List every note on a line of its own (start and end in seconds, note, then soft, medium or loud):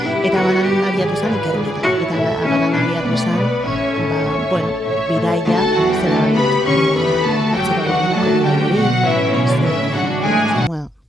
0.04 0.13 G1 medium
0.04 0.31 G2 soft
0.04 0.13 G2 medium
0.04 0.34 E4 medium
0.04 0.32 G4 soft
0.04 0.33 B4 soft
0.04 0.32 G5 soft
0.34 0.43 G1 soft
0.34 0.42 G2 soft
0.34 0.61 G2 soft
0.34 0.90 B3 soft
0.34 0.90 E4 soft
0.34 0.66 F#4 medium
0.34 0.64 G4 soft
0.34 0.64 B4 soft
0.34 0.64 E5 soft
0.63 0.72 G1 soft
0.63 0.91 G2 soft
0.63 0.72 G2 medium
0.63 0.93 G4 soft
0.63 0.94 G4 medium
0.63 0.94 B4 soft
0.63 0.94 G5 soft
0.93 1.02 G#1 medium
0.93 1.20 G#2 soft
0.93 1.02 G#2 medium
0.93 1.21 G#4 soft
0.93 1.22 D5 soft
0.93 1.21 G#5 soft
1.23 1.32 G#1 medium
1.23 1.32 G#2 medium
1.23 1.50 G#2 soft
1.23 1.79 B3 soft
1.23 1.79 D4 soft
1.23 1.80 F4 soft
1.23 1.53 B4 soft
1.23 1.54 B4 soft
1.23 1.53 F5 soft
1.53 1.61 G#1 soft
1.53 1.61 G#2 medium
1.53 1.80 G#2 soft
1.53 1.83 G#4 soft
1.53 1.83 D5 soft
1.53 1.83 G#5 soft
1.83 1.91 A1 medium
1.83 1.91 A2 medium
1.83 2.10 A2 soft
1.83 2.11 E4 medium
1.83 1.91 F#4 medium
1.83 2.11 C#5 medium
1.83 2.11 A5 medium
2.13 2.22 A1 medium
2.13 2.21 A2 medium
2.13 2.40 A2 soft
2.13 2.69 A3 soft
2.13 2.69 C#4 soft
2.13 2.21 E4 medium
2.13 2.70 E4 soft
2.13 2.43 A4 soft
2.13 2.43 E5 soft
2.13 2.44 E5 medium
2.43 2.51 A1 medium
2.43 2.51 A2 medium
2.43 2.70 A2 soft
2.43 2.72 C#4 medium
2.43 2.73 E4 soft
2.43 2.73 C#5 medium
2.43 2.73 A5 soft
2.72 2.81 B1 medium
2.72 3.00 B2 soft
2.72 2.81 B2 medium
2.72 2.81 D4 medium
2.72 3.01 B4 soft
2.72 3.01 D5 soft
2.72 3.01 B5 medium
3.03 3.11 B1 medium
3.03 3.30 B2 soft
3.03 3.11 B2 medium
3.03 3.35 A3 medium
3.03 3.60 D4 soft
3.03 3.60 G4 soft
3.03 3.33 B4 soft
3.03 3.34 D5 soft
3.03 3.34 G5 soft
3.33 3.41 B1 medium
3.33 3.41 B2 soft
3.33 3.61 B2 soft
3.33 3.65 B3 medium
3.33 3.64 B4 soft
3.33 3.64 D5 soft
3.33 3.64 B5 soft
3.63 3.72 A1 medium
3.63 3.91 A2 soft
3.63 3.72 A2 medium
3.63 4.55 C#4 medium
3.63 3.92 C#5 soft
3.63 3.92 E5 soft
3.63 3.92 C#6 soft
3.94 4.02 A1 soft
3.94 4.02 A2 soft
3.94 4.22 A2 soft
3.94 4.81 A3 soft
3.94 4.81 E4 soft
3.94 4.24 A4 soft
3.94 4.25 C#5 soft
3.94 4.24 A5 soft
4.24 4.33 A1 soft
4.24 4.33 A2 soft
4.24 4.52 A2 soft
4.24 4.55 C#5 soft
4.24 4.55 E5 soft
4.24 4.54 C#6 soft
4.55 4.63 A1 soft
4.55 4.82 A2 soft
4.55 4.63 A2 soft
4.55 4.85 A4 soft
4.55 4.85 C#5 soft
4.55 4.85 A5 soft
4.85 4.93 A1 soft
4.85 5.12 A2 soft
4.85 4.93 A2 soft
4.85 5.41 A3 soft
4.85 5.42 E4 soft
4.85 5.13 C#5 soft
4.85 5.13 E5 soft
4.85 5.13 C#6 soft
5.15 5.24 A1 soft
5.15 5.42 A2 soft
5.15 5.24 A2 soft
5.15 5.45 A4 soft
5.15 5.46 C#5 soft
5.15 5.43 A5 medium
5.45 5.54 D2 medium
5.45 5.73 D3 medium
5.45 5.54 D3 medium
5.45 5.53 A3 medium
5.45 6.31 F#4 medium
5.45 5.74 A4 medium
5.45 5.73 A5 loud
5.61 5.85 F#4 medium
5.75 6.05 E2 medium
5.75 6.03 E3 medium
5.75 6.05 E3 medium
5.75 5.93 F#3 medium
5.75 5.90 F#4 medium
5.75 6.00 A4 medium
5.75 5.90 F#5 medium
5.91 6.05 G3 medium
5.91 6.15 F#4 soft
5.91 6.06 G4 medium
5.91 6.06 G5 medium
6.06 6.36 D2 medium
6.06 6.36 D3 medium
6.06 6.33 D3 medium
6.06 6.37 A3 medium
6.06 6.35 A4 medium
6.06 6.21 D5 soft
6.06 6.14 A5 medium
6.21 6.36 C#5 soft
6.35 6.44 C#2 medium
6.35 6.44 C#3 medium
6.35 6.63 C#3 medium
6.35 6.64 B3 medium
6.35 7.25 G4 medium
6.35 6.44 B4 medium
6.35 6.65 B5 loud
6.51 6.74 E4 medium
6.65 6.73 D2 medium
6.65 6.92 D3 medium
6.65 6.74 D3 medium
6.65 6.94 C#4 medium
6.65 6.89 G4 soft
6.65 6.74 C#5 medium
6.65 6.94 C#6 loud
6.81 7.04 E4 soft
6.94 7.24 E2 medium
6.94 7.22 E3 medium
6.94 7.25 E3 medium
6.94 7.26 B3 medium
6.94 7.19 A4 medium
6.94 7.24 B4 medium
6.94 7.24 B5 loud
7.10 7.25 G4 soft
7.25 7.33 D2 medium
7.25 7.52 D3 medium
7.25 7.33 D3 medium
7.25 7.56 A3 medium
7.25 8.13 F#4 medium
7.25 7.55 A4 medium
7.25 7.54 A5 loud
7.40 7.64 F#4 medium
7.54 7.84 F#2 medium
7.54 7.84 F#3 medium
7.54 7.82 F#3 medium
7.54 7.86 G3 medium
7.54 7.84 G4 medium
7.54 7.79 A4 medium
7.54 7.84 G5 medium
7.70 7.94 F#4 medium
7.84 7.93 E2 medium
7.84 8.11 E3 medium
7.84 7.93 E3 medium
7.84 8.16 F#3 medium
7.84 8.14 F#4 medium
7.84 8.00 D5 medium
7.84 8.13 F#5 loud
8.00 8.15 C#5 soft
8.14 8.43 F#2 medium
8.14 8.43 F#3 medium
8.14 8.41 F#3 medium
8.14 8.45 A3 medium
8.14 9.01 F#4 medium
8.14 8.44 A4 medium
8.14 8.38 D5 medium
8.14 8.44 A5 medium
8.29 8.53 F#4 medium
8.44 8.73 D2 medium
8.44 8.73 D3 medium
8.44 8.71 D3 medium
8.44 8.73 G3 medium
8.44 8.73 G4 medium
8.44 8.59 G4 soft
8.44 8.74 G5 medium
8.59 8.83 F#4 soft
8.74 9.03 B1 medium
8.74 9.03 B2 medium
8.74 9.01 B2 medium
8.74 9.05 F#3 medium
8.74 8.98 D4 medium
8.74 8.82 F#4 medium
8.74 9.03 F#5 loud
8.89 9.04 F#4 medium
9.03 9.33 A1 medium
9.03 9.30 A2 medium
9.03 9.33 A2 medium
9.03 9.34 E3 medium
9.03 9.92 C#4 medium
9.03 9.33 E4 medium
9.03 9.33 E5 loud
9.19 9.42 C#4 medium
9.33 9.62 B1 medium
9.33 9.60 B2 medium
9.33 9.62 B2 medium
9.33 9.48 C#3 medium
9.33 9.48 C#4 medium
9.33 9.57 E4 medium
9.33 9.39 C#5 medium
9.48 9.62 D3 medium
9.48 9.72 C#4 medium
9.48 9.63 D4 medium
9.48 9.54 D5 medium
9.63 9.92 A1 medium
9.63 9.92 A2 medium
9.63 9.90 A2 medium
9.63 9.71 E3 medium
9.63 9.92 E4 medium
9.63 9.87 A4 medium
9.63 9.92 E5 medium
9.78 9.92 G4 soft
9.92 10.00 G#1 medium
9.92 10.00 G#2 medium
9.92 10.19 G#2 medium
9.92 10.24 F#3 medium
9.92 10.67 D4 medium
9.92 10.22 F#4 medium
9.92 10.01 F#5 medium
10.07 10.31 D4 medium
10.22 10.51 A1 medium
10.22 10.49 A2 medium
10.22 10.51 A2 medium
10.22 10.53 G#3 medium
10.22 10.46 E4 medium
10.22 10.51 G#4 medium
10.22 10.51 G#5 loud
10.38 10.61 D4 medium
10.51 10.67 B1 medium
10.51 10.67 B2 medium
10.51 10.67 F#3 medium
10.51 10.67 F#4 medium
10.51 10.67 B4 medium
10.51 10.67 F#5 loud